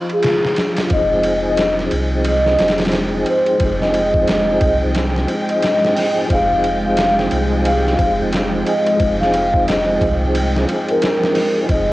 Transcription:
Already playing: string machine F3 F4
0.10 soft synth lead G#4, ride
0.23 snare, ride
0.45 snare
0.56 snare, ride
0.77 snare, ride
0.87 sub bass F1, tonewheel organ F3 C4, kick, ride
0.92 string machine G#3 G5, tonewheel organ D#4, soft synth lead D#5
0.96 tonewheel organ G#4
1.23 ride
1.48 soft synth lead D#5
1.57 snare, ride
1.79 snare
1.91 sub bass C2, ride
2.25 soft synth lead D#5, ride
2.46 snare
2.56 tonewheel organ F3 C4, ride
2.60 sub bass F1, tonewheel organ D#4, snare
2.64 tonewheel organ G#4, ride
2.70 snare
2.78 snare, ride
2.85 snare, ride
2.92 snare, ride
3.26 soft synth lead C5, ride
3.46 ride
3.57 sub bass F1, tonewheel organ F3 C4, kick, ride
3.63 tonewheel organ D#4 G#4
3.82 soft synth lead D#5, snare
3.94 ride
4.14 kick
4.28 soft synth lead D#5, snare, ride
4.61 sub bass C2, kick, ride
4.95 snare, ride
5.16 snare
5.25 tonewheel organ F3 C4, ride
5.31 tonewheel organ D#4 G#4
5.49 soft synth lead D#5, ride
5.62 snare, ride
5.85 snare
5.97 snare, open hi-hat
6.26 tonewheel organ F3 C4
6.30 sub bass F1, tonewheel organ D#4, soft synth lead F5, kick, ride
6.35 tonewheel organ G#4
6.64 ride
6.85 soft synth lead F5
6.97 snare, ride
7.19 snare
7.31 sub bass C2, ride
7.65 soft synth lead F5, ride
7.87 snare
7.95 sub bass F1, tonewheel organ F3 C4, kick, ride
8.01 tonewheel organ D#4 G#4
8.33 snare, ride
8.66 soft synth lead D#5, ride
8.86 ride
8.96 sub bass F1, tonewheel organ F3 C4, kick, ride
9.02 tonewheel organ D#4 G#4
9.20 soft synth lead F5, snare
9.34 ride
9.54 kick
9.67 soft synth lead D#5, snare, ride
10.01 sub bass C2, kick, ride
10.35 ride
10.56 snare
10.64 tonewheel organ F3 C4
10.69 tonewheel organ D#4, ride
10.73 tonewheel organ G#4
10.88 soft synth lead A#4, ride
11.02 snare, ride
11.24 snare
11.35 snare, open hi-hat
11.66 sub bass F1, tonewheel organ F3 C4, synth texture C4, string machine G#4, kick, ride
11.70 string machine G#3, tonewheel organ D#4, synth texture C5, soft synth lead D#5
11.74 tonewheel organ G#4

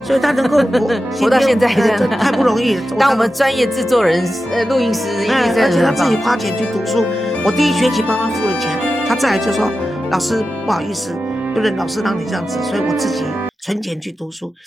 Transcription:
0.05 grand piano F2, cello B3, violin F4, viola D5
0.22 grand piano A3
0.32 cello A3
0.37 grand piano D4 D5
0.54 grand piano F#2, cello F#3, violin D#4, viola A4
0.70 grand piano A3
0.86 grand piano C5
1.02 cello B3, grand piano A4
1.19 grand piano C5
1.28 cello A3
1.35 grand piano D#4
1.51 grand piano G2, cello G3, violin D4, viola B4
1.67 grand piano G3
1.77 cello A3
1.84 grand piano D4 B4
1.99 grand piano G2, cello B3, viola F4
2.16 grand piano G3
2.25 cello D4
2.33 grand piano F4 D5
2.48 grand piano C2, cello C4, viola E4, violin E4
2.67 grand piano G3
2.83 grand piano C5
3.00 grand piano G4
3.17 grand piano C5
3.33 grand piano E4
3.48 grand piano F2, cello A3, viola A4, violin C5
3.66 grand piano A3
3.82 grand piano F4
3.97 cello C4, grand piano E4, viola F4, violin F5
4.15 grand piano F4
4.21 violin E5
4.30 grand piano A3
4.45 grand piano G2, cello A#3, viola E4, violin D5
4.63 grand piano A#3
4.70 violin C5
4.79 grand piano E4
4.93 cello A#3, grand piano D4, violin A#4
5.12 grand piano E4
5.18 violin D5
5.28 grand piano A#3
5.42 grand piano F2, cello A3, viola F4, violin C5
5.59 grand piano A3
5.74 grand piano F4
5.90 viola D4, grand piano E4, violin G5
6.06 grand piano F4
6.14 violin F5
6.23 grand piano A3
6.37 grand piano A2, cello G3, viola C4, violin E5
6.54 grand piano A3
6.62 violin D5
6.70 grand piano F4
6.85 grand piano E4, violin C5
7.02 grand piano F4
7.17 grand piano A3
7.33 grand piano F2, cello F3, viola D4, violin D5
7.51 grand piano A3
7.58 violin A5
7.67 grand piano D4
7.81 cello A3, grand piano C4, violin B5
7.99 grand piano D4
8.06 violin A5
8.16 grand piano A3
8.31 grand piano F2, cello B3, viola D4, violin G5
8.48 grand piano B3
8.56 cello B3
8.64 grand piano D4
8.80 grand piano C4, cello D4, violin F5
8.98 grand piano D4
9.06 violin D5
9.13 grand piano B3
9.29 grand piano E2, cello G3, viola G4, violin E5
9.46 grand piano C4
9.55 violin D5
9.63 grand piano E4 G4
9.79 grand piano F2, cello D3, viola F4, violin C5
9.96 grand piano C4
10.03 violin A4
10.12 grand piano D4 A4
10.28 grand piano G2, cello E3, viola E4, violin G4
10.47 grand piano C4
10.63 grand piano E4 G4
10.77 grand piano G2, cello D4
10.96 grand piano B3
11.02 cello C4
11.13 grand piano D4 G4
11.29 grand piano C2, violin E4, viola G4
11.53 grand piano C4 E4 G4
11.78 grand piano F2, viola A4, violin D5
12.00 cello A3, grand piano A3 D4 A4
12.25 grand piano F#2, cello F#3, viola B4, violin D#5
12.48 grand piano A3 D#4 C5, cello B3
12.75 grand piano A3 D#4 C5, cello D4, viola A4
12.99 grand piano A3 D#4 C5, cello C4
13.23 grand piano G2, cello B3, viola G4, violin D5

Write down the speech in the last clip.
所以他能够 活活到现在太不容易了。当我们专业制作人、呃录音师，而且他自己花钱去读书，我第一学期帮他付了钱，他再来就说老师不好意思，不能老师让你这样子，所以我自己存钱去读书。